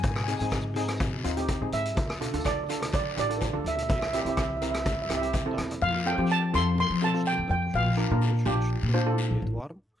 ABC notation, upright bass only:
X:1
M:4/4
L:1/16
Q:1/4=125
K:F
V:1 name="Upright bass" clef=bass
_A,,3 A,,6- A,, _E,,3 A,, A,,2 | D,,3 D,,6- D,, A,,,3 D,, D,,2 | C,,3 C,,6- C,, C,,2 D,,2 E,,2 | F,,3 F,3 F,,3 F,4 F,, F,,2 |
B,,,3 B,,3 B,,,3 B,,4 B,,, A,,,2 |]